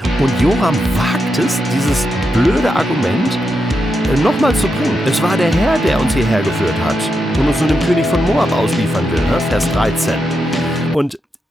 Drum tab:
HH |x-xxx-x-x-x-x-x-|x-xxx-x-x-x-x-x-|x-xxx-x-x-x-x-x-|x-xxx-x-x-x-x-x-|
SD |----------------|----------------|----------------|----------------|
BD |o--o---o--------|o--o-o----------|o--o---o--------|o--o-o----------|

HH |x-xxx-x-x-x-x-x-|x-xxx-x-x-x-x-x-|
SD |----o----o--o---|----o-------o---|
BD |o--o---o--------|o--o-o----------|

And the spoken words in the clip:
Und Joram wagt es, dieses blöde Argument äh, nochmal zu bringen. Es war der Herr, der uns hierher geführt hat und uns nun dem König von Moab ausliefern will. Vers 13. Und